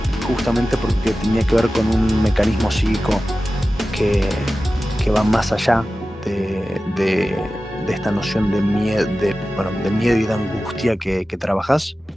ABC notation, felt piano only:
X:1
M:4/4
L:1/16
Q:1/4=176
K:F#m
V:1 name="Felt piano" clef=bass
F, z F,2 F,2 F2 z2 F,2 F,2 G, z | F,2 G, z F,2 F2 z2 F2 F,2 A,2 | F, z F,2 F,2 F2 z2 F,2 F,2 G, z | F,2 G, z F,2 F2 z2 F z F z F, z |
F, z F,2 F,2 F2 z2 F,2 F,2 G, z | F,2 G, z F,2 F2 z2 F2 F,2 A,2 | F, z F,2 F,2 F2 z2 F,2 F,2 G, z | F,2 G, z F,2 F2 z2 C2 A,2 A,2 |]